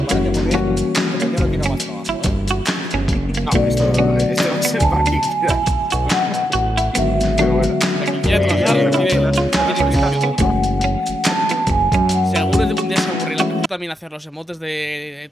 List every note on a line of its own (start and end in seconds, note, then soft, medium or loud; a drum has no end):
0.09 0.83 F#1 medium
0.09 0.46 E3 medium
0.09 0.46 G3 medium
0.09 0.46 A#3 medium
0.09 0.27 A#3 medium
0.09 0.46 C#4 medium
0.09 0.46 F#4 medium
0.09 closed hi-hat medium
0.09 maracas medium
0.34 snare soft
0.34 closed hi-hat soft
0.34 maracas soft
0.51 1.92 E3 medium
0.51 1.92 G3 medium
0.51 1.92 A#3 medium
0.51 0.69 C#4 medium
0.51 1.92 C#4 medium
0.51 1.92 F#4 medium
0.51 closed hi-hat medium
0.51 maracas soft
0.77 closed hi-hat soft
0.77 maracas soft
0.95 finger snap medium
0.95 snare loud
0.95 clap medium
0.95 closed hi-hat medium
0.95 maracas medium
1.20 1.33 A#3 medium
1.20 closed hi-hat soft
1.20 maracas soft
1.37 1.75 F#1 loud
1.37 kick medium
1.37 closed hi-hat soft
1.37 maracas soft
1.41 muted clean electric guitar stroke soft
1.63 1.76 C#4 medium
1.63 closed hi-hat medium
1.63 maracas soft
1.80 closed hi-hat medium
1.80 maracas medium
2.05 2.15 G1 soft
2.05 closed hi-hat soft
2.05 maracas soft
2.09 2.19 E4 medium
2.23 2.61 G1 medium
2.23 muted clean electric guitar stroke soft
2.23 kick medium
2.23 closed hi-hat medium
2.23 maracas soft
2.48 2.61 F#4 medium
2.48 closed hi-hat soft
2.48 maracas soft
2.66 finger snap medium
2.66 snare medium
2.66 clap medium
2.66 closed hi-hat medium
2.66 maracas medium
2.90 3.08 G1 medium
2.90 3.05 C#4 medium
2.90 closed hi-hat soft
2.90 maracas soft
3.08 3.46 F#1 medium
3.08 kick medium
3.08 closed hi-hat medium
3.13 muted clean electric guitar stroke soft
3.34 3.48 A#3 medium
3.34 closed hi-hat soft
3.34 maracas soft
3.51 4.25 B1 loud
3.51 3.89 D3 medium
3.51 3.89 F#3 medium
3.51 3.89 A3 medium
3.51 3.70 A3 medium
3.51 3.90 B3 medium
3.51 3.89 F#4 medium
3.51 4.80 D5 medium
3.51 kick loud
3.51 closed hi-hat medium
3.51 maracas medium
3.77 snare soft
3.77 closed hi-hat soft
3.77 maracas soft
3.94 5.35 D3 medium
3.94 5.35 F#3 medium
3.94 5.35 A3 medium
3.94 5.36 B3 medium
3.94 closed hi-hat medium
3.94 maracas soft
3.98 4.13 C#4 medium
3.98 5.36 F#4 medium
4.19 closed hi-hat soft
4.19 maracas soft
4.37 finger snap medium
4.37 snare loud
4.37 clap medium
4.37 closed hi-hat medium
4.37 maracas medium
4.63 4.76 B3 medium
4.63 closed hi-hat soft
4.63 maracas soft
4.77 4.82 G#5 medium
4.77 kick medium
4.77 closed hi-hat soft
4.77 maracas soft
4.82 5.18 D2 medium
4.82 5.26 A5 loud
4.82 muted clean electric guitar stroke soft
5.06 5.18 D4 medium
5.06 closed hi-hat medium
5.06 maracas soft
5.23 6.13 G#5 medium
5.23 closed hi-hat medium
5.23 maracas medium
5.48 5.61 E4 medium
5.48 kick medium
5.48 closed hi-hat soft
5.48 maracas soft
5.66 5.78 B1 soft
5.66 muted clean electric guitar stroke soft
5.66 kick medium
5.66 closed hi-hat medium
5.66 maracas soft
5.90 6.08 B1 medium
5.90 6.03 F#4 medium
5.90 closed hi-hat soft
5.90 maracas medium
6.09 6.99 F#5 loud
6.09 finger snap medium
6.09 muted clean electric guitar stroke soft
6.09 snare loud
6.09 clap medium
6.09 closed hi-hat medium
6.09 maracas medium
6.34 closed hi-hat soft
6.34 maracas soft
6.52 6.90 A1 medium
6.52 6.69 F#4 medium
6.52 closed hi-hat medium
6.77 6.89 E4 medium
6.77 closed hi-hat soft
6.77 maracas soft
6.95 7.69 G#1 loud
6.95 7.31 D3 medium
6.95 7.32 F#3 medium
6.95 7.32 G#3 medium
6.95 7.11 B3 medium
6.95 7.32 B3 medium
6.95 7.32 F#4 medium
6.95 8.29 E5 medium
6.95 closed hi-hat medium
6.95 maracas medium
7.20 snare soft
7.20 closed hi-hat soft
7.20 maracas soft
7.37 8.67 D3 medium
7.37 8.68 F#3 medium
7.37 8.66 G#3 medium
7.37 8.67 B3 medium
7.37 7.55 D4 medium
7.37 8.68 F#4 medium
7.37 closed hi-hat medium
7.37 maracas soft
7.63 closed hi-hat soft
7.63 maracas soft
7.81 finger snap medium
7.81 snare loud
7.81 clap medium
7.81 closed hi-hat medium
7.81 maracas medium
8.06 8.18 C#4 medium
8.06 closed hi-hat soft
8.06 maracas soft
8.24 8.61 F#2 loud
8.24 8.70 D5 medium
8.24 muted clean electric guitar stroke soft
8.24 kick medium
8.24 closed hi-hat soft
8.24 maracas soft
8.49 8.61 D4 medium
8.49 closed hi-hat soft
8.49 maracas soft
8.66 9.04 C#3 loud
8.66 10.06 G#3 medium
8.66 10.06 B3 medium
8.66 10.07 C#4 medium
8.66 10.06 D4 medium
8.66 10.07 F4 medium
8.66 9.93 C#5 medium
8.66 closed hi-hat medium
8.66 maracas medium
8.92 9.05 E4 medium
8.92 closed hi-hat soft
8.92 maracas soft
9.10 9.47 C#2 medium
9.10 muted clean electric guitar stroke soft
9.10 closed hi-hat medium
9.10 maracas soft
9.33 snare soft
9.33 closed hi-hat soft
9.33 maracas medium
9.38 9.48 F4 medium
9.53 9.65 C#2 soft
9.53 10.36 G#5 medium
9.53 finger snap medium
9.53 snare loud
9.53 clap medium
9.53 closed hi-hat medium
9.53 maracas medium
9.76 9.94 C#2 medium
9.76 closed hi-hat soft
9.76 maracas soft
9.80 9.91 C#4 medium
9.94 10.32 C#3 medium
9.94 kick medium
9.94 open hi-hat soft
9.99 muted clean electric guitar stroke soft
10.21 10.34 B3 medium
10.21 closed hi-hat soft
10.21 maracas soft
10.38 10.96 F#1 medium
10.38 11.78 E3 medium
10.38 11.78 G#3 medium
10.38 11.78 A3 medium
10.38 10.55 A3 medium
10.38 11.78 C#4 medium
10.38 11.79 F#4 medium
10.38 11.28 F#5 medium
10.38 kick loud
10.38 closed hi-hat medium
10.38 maracas medium
10.63 closed hi-hat soft
10.63 maracas soft
10.81 10.99 C#4 medium
10.81 closed hi-hat medium
11.06 11.15 F#1 medium
11.06 closed hi-hat soft
11.06 maracas soft
11.24 finger snap medium
11.24 snare loud
11.24 clap medium
11.24 closed hi-hat medium
11.24 maracas medium
11.28 11.66 A5 medium
11.49 11.62 B3 medium
11.49 closed hi-hat soft
11.49 maracas soft
11.67 11.89 F#1 loud
11.67 12.13 G#5 medium
11.67 muted clean electric guitar stroke soft
11.67 kick medium
11.67 closed hi-hat soft
11.67 maracas soft
11.92 12.65 F#2 loud
11.92 12.05 C#4 medium
11.92 kick medium
11.92 closed hi-hat medium
11.92 maracas soft
12.09 closed hi-hat medium
12.09 maracas medium
12.13 13.66 F#5 medium
12.35 12.47 E4 medium
12.35 closed hi-hat soft
12.35 maracas soft
12.53 13.25 E3 medium
12.53 13.25 G#3 medium
12.53 13.25 A3 medium
12.53 13.25 C#4 medium
12.53 13.25 F#4 medium
12.53 muted clean electric guitar stroke soft
12.53 kick medium
12.53 closed hi-hat medium
12.53 maracas medium
12.77 12.89 F#4 medium
12.77 closed hi-hat soft
12.77 maracas soft
12.96 finger snap medium
12.96 muted clean electric guitar stroke soft
12.96 snare loud
12.96 clap medium
12.96 closed hi-hat medium
12.96 maracas medium
13.20 closed hi-hat soft
13.20 maracas soft
13.38 13.66 E3 medium
13.38 13.66 G#3 medium
13.38 13.66 A3 medium
13.38 13.66 C#4 medium
13.38 13.66 E4 medium
13.38 13.55 F#4 medium
13.38 closed hi-hat medium
13.38 maracas soft